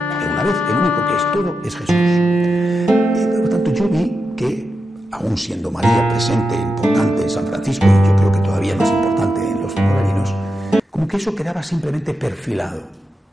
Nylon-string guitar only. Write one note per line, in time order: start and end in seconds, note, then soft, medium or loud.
0.00 1.83 D3 soft
0.00 1.84 F3 soft
0.00 1.85 D4 soft
1.89 2.85 F3 medium
2.88 5.78 A3 soft
2.88 5.78 C4 soft
5.83 6.80 A#2 medium
6.83 7.78 A3 soft
6.83 7.78 D4 soft
7.81 8.76 G2 medium
8.80 9.73 A#3 soft
8.80 9.73 E4 soft
9.76 10.69 G2 medium
10.72 10.80 A3 soft
10.72 10.80 C#4 soft